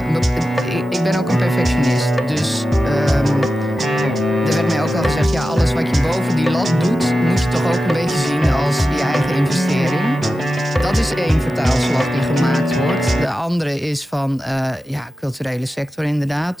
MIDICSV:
0, 0, Header, 1, 5, 480
1, 0, Start_track
1, 0, Tempo, 714286
1, 1826, Time_signature, 4, 2, 24, 8
1, 8916, End_track
2, 0, Start_track
2, 0, Title_t, "Ambient pad"
2, 0, Program_c, 0, 92
2, 0, Note_on_c, 0, 59, 82
2, 0, Note_on_c, 0, 69, 78
2, 0, Note_on_c, 0, 74, 88
2, 1807, Note_off_c, 0, 59, 0
2, 1807, Note_off_c, 0, 74, 0
2, 1809, Note_off_c, 0, 69, 0
2, 1820, Note_on_c, 0, 57, 76
2, 1821, Note_on_c, 0, 67, 72
2, 1824, Note_on_c, 0, 72, 86
2, 3724, Note_off_c, 0, 57, 0
2, 3725, Note_off_c, 0, 67, 0
2, 3726, Note_off_c, 0, 72, 0
2, 3750, Note_on_c, 0, 69, 86
2, 3751, Note_on_c, 0, 59, 76
2, 3752, Note_on_c, 0, 66, 75
2, 5649, Note_off_c, 0, 59, 0
2, 5649, Note_off_c, 0, 69, 0
2, 5671, Note_on_c, 0, 60, 73
2, 5675, Note_on_c, 0, 50, 81
2, 7562, Note_off_c, 0, 66, 0
2, 7570, Note_off_c, 0, 60, 0
2, 7572, Note_off_c, 0, 50, 0
2, 7589, Note_on_c, 0, 69, 74
2, 7590, Note_on_c, 0, 59, 78
2, 7590, Note_on_c, 0, 74, 87
2, 8916, Note_off_c, 0, 59, 0
2, 8916, Note_off_c, 0, 69, 0
2, 8916, Note_off_c, 0, 74, 0
2, 8916, End_track
3, 0, Start_track
3, 0, Title_t, "Cello"
3, 0, Program_c, 1, 42
3, 0, Note_on_c, 1, 47, 83
3, 584, Note_off_c, 1, 47, 0
3, 623, Note_on_c, 1, 52, 82
3, 717, Note_off_c, 1, 52, 0
3, 863, Note_on_c, 1, 47, 100
3, 1541, Note_off_c, 1, 47, 0
3, 1585, Note_on_c, 1, 45, 80
3, 2502, Note_off_c, 1, 45, 0
3, 2545, Note_on_c, 1, 50, 96
3, 2781, Note_on_c, 1, 45, 109
3, 2791, Note_off_c, 1, 50, 0
3, 3340, Note_off_c, 1, 45, 0
3, 3389, Note_on_c, 1, 50, 92
3, 3480, Note_off_c, 1, 50, 0
3, 3751, Note_on_c, 1, 47, 91
3, 4424, Note_off_c, 1, 47, 0
3, 4466, Note_on_c, 1, 52, 85
3, 4559, Note_off_c, 1, 52, 0
3, 4707, Note_on_c, 1, 47, 103
3, 5383, Note_off_c, 1, 47, 0
3, 5429, Note_on_c, 1, 50, 81
3, 6343, Note_off_c, 1, 50, 0
3, 6388, Note_on_c, 1, 54, 91
3, 6628, Note_on_c, 1, 50, 104
3, 6638, Note_off_c, 1, 54, 0
3, 6860, Note_off_c, 1, 50, 0
3, 6864, Note_on_c, 1, 45, 87
3, 6958, Note_off_c, 1, 45, 0
3, 6986, Note_on_c, 1, 50, 75
3, 7542, Note_off_c, 1, 50, 0
3, 7590, Note_on_c, 1, 47, 94
3, 8264, Note_off_c, 1, 47, 0
3, 8306, Note_on_c, 1, 52, 87
3, 8399, Note_off_c, 1, 52, 0
3, 8550, Note_on_c, 1, 47, 97
3, 8916, Note_off_c, 1, 47, 0
3, 8916, End_track
4, 0, Start_track
4, 0, Title_t, "Twelve-string acoustic guitar"
4, 0, Program_c, 2, 25
4, 0, Note_on_c, 2, 42, 74
4, 132, Note_off_c, 2, 42, 0
4, 144, Note_on_c, 2, 47, 64
4, 253, Note_off_c, 2, 47, 0
4, 260, Note_on_c, 2, 42, 71
4, 377, Note_off_c, 2, 42, 0
4, 383, Note_on_c, 2, 50, 67
4, 493, Note_off_c, 2, 50, 0
4, 501, Note_on_c, 2, 42, 73
4, 612, Note_off_c, 2, 42, 0
4, 624, Note_on_c, 2, 54, 74
4, 733, Note_off_c, 2, 54, 0
4, 745, Note_on_c, 2, 42, 67
4, 854, Note_off_c, 2, 42, 0
4, 867, Note_on_c, 2, 47, 85
4, 975, Note_off_c, 2, 47, 0
4, 985, Note_on_c, 2, 42, 95
4, 1094, Note_off_c, 2, 42, 0
4, 1104, Note_on_c, 2, 42, 72
4, 1333, Note_off_c, 2, 42, 0
4, 1345, Note_on_c, 2, 47, 73
4, 1454, Note_off_c, 2, 47, 0
4, 1469, Note_on_c, 2, 42, 68
4, 1582, Note_off_c, 2, 42, 0
4, 1589, Note_on_c, 2, 50, 69
4, 1696, Note_off_c, 2, 50, 0
4, 1706, Note_on_c, 2, 42, 68
4, 1814, Note_off_c, 2, 42, 0
4, 1826, Note_on_c, 2, 55, 76
4, 1934, Note_off_c, 2, 55, 0
4, 1941, Note_on_c, 2, 43, 64
4, 2052, Note_off_c, 2, 43, 0
4, 2062, Note_on_c, 2, 48, 89
4, 2172, Note_off_c, 2, 48, 0
4, 2180, Note_on_c, 2, 43, 91
4, 2291, Note_off_c, 2, 43, 0
4, 2301, Note_on_c, 2, 43, 70
4, 2532, Note_off_c, 2, 43, 0
4, 2545, Note_on_c, 2, 48, 74
4, 2654, Note_off_c, 2, 48, 0
4, 2662, Note_on_c, 2, 43, 73
4, 2778, Note_off_c, 2, 43, 0
4, 2784, Note_on_c, 2, 52, 71
4, 2893, Note_off_c, 2, 52, 0
4, 2900, Note_on_c, 2, 43, 67
4, 3012, Note_off_c, 2, 43, 0
4, 3021, Note_on_c, 2, 55, 73
4, 3132, Note_off_c, 2, 55, 0
4, 3142, Note_on_c, 2, 43, 71
4, 3252, Note_off_c, 2, 43, 0
4, 3258, Note_on_c, 2, 48, 91
4, 3370, Note_off_c, 2, 48, 0
4, 3376, Note_on_c, 2, 43, 91
4, 3489, Note_off_c, 2, 43, 0
4, 3497, Note_on_c, 2, 43, 67
4, 3730, Note_off_c, 2, 43, 0
4, 3736, Note_on_c, 2, 47, 83
4, 3849, Note_off_c, 2, 47, 0
4, 3863, Note_on_c, 2, 42, 68
4, 3979, Note_off_c, 2, 42, 0
4, 3981, Note_on_c, 2, 50, 70
4, 4092, Note_off_c, 2, 50, 0
4, 4101, Note_on_c, 2, 42, 72
4, 4212, Note_off_c, 2, 42, 0
4, 4221, Note_on_c, 2, 54, 73
4, 4332, Note_off_c, 2, 54, 0
4, 4342, Note_on_c, 2, 42, 74
4, 4452, Note_off_c, 2, 42, 0
4, 4464, Note_on_c, 2, 47, 93
4, 4573, Note_off_c, 2, 47, 0
4, 4582, Note_on_c, 2, 42, 96
4, 4692, Note_off_c, 2, 42, 0
4, 4701, Note_on_c, 2, 42, 76
4, 4932, Note_off_c, 2, 42, 0
4, 4943, Note_on_c, 2, 47, 75
4, 5053, Note_off_c, 2, 47, 0
4, 5058, Note_on_c, 2, 42, 74
4, 5176, Note_off_c, 2, 42, 0
4, 5181, Note_on_c, 2, 50, 75
4, 5292, Note_off_c, 2, 50, 0
4, 5297, Note_on_c, 2, 42, 74
4, 5410, Note_off_c, 2, 42, 0
4, 5419, Note_on_c, 2, 54, 68
4, 5531, Note_off_c, 2, 54, 0
4, 5536, Note_on_c, 2, 42, 73
4, 5649, Note_off_c, 2, 42, 0
4, 5656, Note_on_c, 2, 48, 97
4, 5770, Note_off_c, 2, 48, 0
4, 5774, Note_on_c, 2, 42, 89
4, 5886, Note_off_c, 2, 42, 0
4, 5894, Note_on_c, 2, 42, 68
4, 6128, Note_off_c, 2, 42, 0
4, 6138, Note_on_c, 2, 48, 73
4, 6251, Note_off_c, 2, 48, 0
4, 6262, Note_on_c, 2, 42, 65
4, 6378, Note_off_c, 2, 42, 0
4, 6383, Note_on_c, 2, 50, 70
4, 6493, Note_off_c, 2, 50, 0
4, 6504, Note_on_c, 2, 42, 71
4, 6613, Note_off_c, 2, 42, 0
4, 6627, Note_on_c, 2, 54, 77
4, 6735, Note_off_c, 2, 54, 0
4, 6746, Note_on_c, 2, 42, 71
4, 6854, Note_off_c, 2, 42, 0
4, 6866, Note_on_c, 2, 42, 68
4, 6974, Note_off_c, 2, 42, 0
4, 6984, Note_on_c, 2, 50, 68
4, 7093, Note_off_c, 2, 50, 0
4, 7103, Note_on_c, 2, 50, 79
4, 7219, Note_off_c, 2, 50, 0
4, 7343, Note_on_c, 2, 48, 67
4, 7453, Note_off_c, 2, 48, 0
4, 7464, Note_on_c, 2, 54, 73
4, 7573, Note_off_c, 2, 54, 0
4, 7585, Note_on_c, 2, 42, 72
4, 7814, Note_off_c, 2, 42, 0
4, 7826, Note_on_c, 2, 47, 71
4, 7934, Note_off_c, 2, 47, 0
4, 7948, Note_on_c, 2, 42, 72
4, 8061, Note_off_c, 2, 42, 0
4, 8063, Note_on_c, 2, 50, 69
4, 8173, Note_off_c, 2, 50, 0
4, 8181, Note_on_c, 2, 42, 65
4, 8292, Note_off_c, 2, 42, 0
4, 8305, Note_on_c, 2, 54, 69
4, 8414, Note_off_c, 2, 54, 0
4, 8425, Note_on_c, 2, 42, 70
4, 8534, Note_off_c, 2, 42, 0
4, 8540, Note_on_c, 2, 47, 93
4, 8651, Note_off_c, 2, 47, 0
4, 8661, Note_on_c, 2, 42, 88
4, 8772, Note_off_c, 2, 42, 0
4, 8782, Note_on_c, 2, 42, 74
4, 8916, Note_off_c, 2, 42, 0
4, 8916, End_track
5, 0, Start_track
5, 0, Title_t, "Drums"
5, 150, Note_on_c, 9, 36, 88
5, 155, Note_on_c, 9, 82, 72
5, 217, Note_off_c, 9, 36, 0
5, 222, Note_off_c, 9, 82, 0
5, 275, Note_on_c, 9, 82, 43
5, 342, Note_off_c, 9, 82, 0
5, 388, Note_on_c, 9, 37, 78
5, 395, Note_on_c, 9, 82, 28
5, 455, Note_off_c, 9, 37, 0
5, 462, Note_off_c, 9, 82, 0
5, 633, Note_on_c, 9, 82, 70
5, 700, Note_off_c, 9, 82, 0
5, 755, Note_on_c, 9, 82, 41
5, 822, Note_off_c, 9, 82, 0
5, 873, Note_on_c, 9, 82, 31
5, 940, Note_off_c, 9, 82, 0
5, 1110, Note_on_c, 9, 36, 61
5, 1112, Note_on_c, 9, 82, 71
5, 1177, Note_off_c, 9, 36, 0
5, 1180, Note_off_c, 9, 82, 0
5, 1232, Note_on_c, 9, 82, 37
5, 1274, Note_off_c, 9, 82, 0
5, 1274, Note_on_c, 9, 82, 33
5, 1311, Note_off_c, 9, 82, 0
5, 1311, Note_on_c, 9, 82, 26
5, 1351, Note_off_c, 9, 82, 0
5, 1351, Note_on_c, 9, 82, 31
5, 1393, Note_off_c, 9, 82, 0
5, 1393, Note_on_c, 9, 82, 16
5, 1431, Note_off_c, 9, 82, 0
5, 1431, Note_on_c, 9, 82, 14
5, 1465, Note_on_c, 9, 37, 74
5, 1498, Note_off_c, 9, 82, 0
5, 1532, Note_off_c, 9, 37, 0
5, 1592, Note_on_c, 9, 82, 69
5, 1659, Note_off_c, 9, 82, 0
5, 1710, Note_on_c, 9, 82, 41
5, 1778, Note_off_c, 9, 82, 0
5, 1830, Note_on_c, 9, 36, 107
5, 1831, Note_on_c, 9, 82, 33
5, 1897, Note_off_c, 9, 36, 0
5, 1898, Note_off_c, 9, 82, 0
5, 2069, Note_on_c, 9, 82, 70
5, 2070, Note_on_c, 9, 36, 97
5, 2136, Note_off_c, 9, 82, 0
5, 2138, Note_off_c, 9, 36, 0
5, 2190, Note_on_c, 9, 82, 41
5, 2258, Note_off_c, 9, 82, 0
5, 2303, Note_on_c, 9, 37, 70
5, 2310, Note_on_c, 9, 82, 30
5, 2371, Note_off_c, 9, 37, 0
5, 2377, Note_off_c, 9, 82, 0
5, 2552, Note_on_c, 9, 82, 76
5, 2619, Note_off_c, 9, 82, 0
5, 2674, Note_on_c, 9, 82, 41
5, 2741, Note_off_c, 9, 82, 0
5, 2794, Note_on_c, 9, 82, 33
5, 2861, Note_off_c, 9, 82, 0
5, 3034, Note_on_c, 9, 82, 70
5, 3101, Note_off_c, 9, 82, 0
5, 3157, Note_on_c, 9, 82, 44
5, 3224, Note_off_c, 9, 82, 0
5, 3276, Note_on_c, 9, 82, 32
5, 3343, Note_off_c, 9, 82, 0
5, 3388, Note_on_c, 9, 36, 60
5, 3392, Note_on_c, 9, 37, 76
5, 3455, Note_off_c, 9, 36, 0
5, 3459, Note_off_c, 9, 37, 0
5, 3508, Note_on_c, 9, 36, 109
5, 3516, Note_on_c, 9, 82, 71
5, 3546, Note_off_c, 9, 82, 0
5, 3546, Note_on_c, 9, 82, 57
5, 3575, Note_off_c, 9, 36, 0
5, 3576, Note_off_c, 9, 82, 0
5, 3576, Note_on_c, 9, 82, 46
5, 3606, Note_off_c, 9, 82, 0
5, 3606, Note_on_c, 9, 82, 35
5, 3633, Note_off_c, 9, 82, 0
5, 3633, Note_on_c, 9, 82, 42
5, 3664, Note_off_c, 9, 82, 0
5, 3664, Note_on_c, 9, 82, 25
5, 3696, Note_off_c, 9, 82, 0
5, 3696, Note_on_c, 9, 82, 20
5, 3724, Note_off_c, 9, 82, 0
5, 3724, Note_on_c, 9, 82, 17
5, 3748, Note_on_c, 9, 36, 106
5, 3753, Note_off_c, 9, 82, 0
5, 3753, Note_on_c, 9, 82, 30
5, 3816, Note_off_c, 9, 36, 0
5, 3820, Note_off_c, 9, 82, 0
5, 3988, Note_on_c, 9, 36, 97
5, 3992, Note_on_c, 9, 82, 75
5, 4056, Note_off_c, 9, 36, 0
5, 4059, Note_off_c, 9, 82, 0
5, 4113, Note_on_c, 9, 82, 43
5, 4180, Note_off_c, 9, 82, 0
5, 4232, Note_on_c, 9, 82, 31
5, 4299, Note_off_c, 9, 82, 0
5, 4344, Note_on_c, 9, 37, 69
5, 4411, Note_off_c, 9, 37, 0
5, 4471, Note_on_c, 9, 82, 77
5, 4538, Note_off_c, 9, 82, 0
5, 4596, Note_on_c, 9, 82, 40
5, 4663, Note_off_c, 9, 82, 0
5, 4713, Note_on_c, 9, 82, 37
5, 4781, Note_off_c, 9, 82, 0
5, 4950, Note_on_c, 9, 36, 67
5, 4953, Note_on_c, 9, 82, 74
5, 5017, Note_off_c, 9, 36, 0
5, 5020, Note_off_c, 9, 82, 0
5, 5078, Note_on_c, 9, 82, 45
5, 5146, Note_off_c, 9, 82, 0
5, 5196, Note_on_c, 9, 82, 33
5, 5263, Note_off_c, 9, 82, 0
5, 5308, Note_on_c, 9, 37, 70
5, 5375, Note_off_c, 9, 37, 0
5, 5433, Note_on_c, 9, 82, 71
5, 5500, Note_off_c, 9, 82, 0
5, 5551, Note_on_c, 9, 82, 42
5, 5619, Note_off_c, 9, 82, 0
5, 5671, Note_on_c, 9, 36, 117
5, 5672, Note_on_c, 9, 82, 31
5, 5738, Note_off_c, 9, 36, 0
5, 5739, Note_off_c, 9, 82, 0
5, 5911, Note_on_c, 9, 36, 101
5, 5911, Note_on_c, 9, 82, 70
5, 5978, Note_off_c, 9, 36, 0
5, 5978, Note_off_c, 9, 82, 0
5, 6034, Note_on_c, 9, 82, 43
5, 6101, Note_off_c, 9, 82, 0
5, 6145, Note_on_c, 9, 37, 70
5, 6151, Note_on_c, 9, 82, 31
5, 6212, Note_off_c, 9, 37, 0
5, 6218, Note_off_c, 9, 82, 0
5, 6393, Note_on_c, 9, 82, 74
5, 6461, Note_off_c, 9, 82, 0
5, 6511, Note_on_c, 9, 82, 41
5, 6579, Note_off_c, 9, 82, 0
5, 6634, Note_on_c, 9, 82, 35
5, 6701, Note_off_c, 9, 82, 0
5, 6874, Note_on_c, 9, 82, 77
5, 6941, Note_off_c, 9, 82, 0
5, 6996, Note_on_c, 9, 82, 19
5, 7034, Note_off_c, 9, 82, 0
5, 7034, Note_on_c, 9, 82, 23
5, 7077, Note_off_c, 9, 82, 0
5, 7077, Note_on_c, 9, 82, 26
5, 7115, Note_off_c, 9, 82, 0
5, 7115, Note_on_c, 9, 82, 31
5, 7156, Note_off_c, 9, 82, 0
5, 7156, Note_on_c, 9, 82, 33
5, 7195, Note_off_c, 9, 82, 0
5, 7195, Note_on_c, 9, 82, 37
5, 7228, Note_on_c, 9, 37, 64
5, 7231, Note_on_c, 9, 36, 60
5, 7260, Note_off_c, 9, 37, 0
5, 7260, Note_on_c, 9, 37, 55
5, 7263, Note_off_c, 9, 82, 0
5, 7289, Note_off_c, 9, 37, 0
5, 7289, Note_on_c, 9, 37, 49
5, 7298, Note_off_c, 9, 36, 0
5, 7318, Note_off_c, 9, 37, 0
5, 7318, Note_on_c, 9, 37, 37
5, 7350, Note_off_c, 9, 37, 0
5, 7350, Note_on_c, 9, 36, 109
5, 7350, Note_on_c, 9, 37, 28
5, 7356, Note_on_c, 9, 82, 75
5, 7377, Note_off_c, 9, 37, 0
5, 7377, Note_on_c, 9, 37, 23
5, 7407, Note_off_c, 9, 37, 0
5, 7407, Note_on_c, 9, 37, 20
5, 7417, Note_off_c, 9, 36, 0
5, 7423, Note_off_c, 9, 82, 0
5, 7438, Note_off_c, 9, 37, 0
5, 7438, Note_on_c, 9, 37, 15
5, 7505, Note_off_c, 9, 37, 0
5, 7589, Note_on_c, 9, 36, 102
5, 7595, Note_on_c, 9, 82, 29
5, 7656, Note_off_c, 9, 36, 0
5, 7662, Note_off_c, 9, 82, 0
5, 7829, Note_on_c, 9, 36, 87
5, 7836, Note_on_c, 9, 82, 67
5, 7867, Note_off_c, 9, 82, 0
5, 7867, Note_on_c, 9, 82, 58
5, 7896, Note_off_c, 9, 36, 0
5, 7897, Note_off_c, 9, 82, 0
5, 7897, Note_on_c, 9, 82, 47
5, 7927, Note_off_c, 9, 82, 0
5, 7927, Note_on_c, 9, 82, 37
5, 7957, Note_off_c, 9, 82, 0
5, 7957, Note_on_c, 9, 82, 39
5, 7986, Note_off_c, 9, 82, 0
5, 7986, Note_on_c, 9, 82, 25
5, 8017, Note_off_c, 9, 82, 0
5, 8017, Note_on_c, 9, 82, 19
5, 8046, Note_off_c, 9, 82, 0
5, 8046, Note_on_c, 9, 82, 16
5, 8066, Note_on_c, 9, 37, 70
5, 8072, Note_off_c, 9, 82, 0
5, 8072, Note_on_c, 9, 82, 28
5, 8133, Note_off_c, 9, 37, 0
5, 8140, Note_off_c, 9, 82, 0
5, 8313, Note_on_c, 9, 82, 69
5, 8380, Note_off_c, 9, 82, 0
5, 8430, Note_on_c, 9, 82, 40
5, 8498, Note_off_c, 9, 82, 0
5, 8552, Note_on_c, 9, 82, 33
5, 8619, Note_off_c, 9, 82, 0
5, 8788, Note_on_c, 9, 36, 57
5, 8792, Note_on_c, 9, 82, 69
5, 8855, Note_off_c, 9, 36, 0
5, 8859, Note_off_c, 9, 82, 0
5, 8916, End_track
0, 0, End_of_file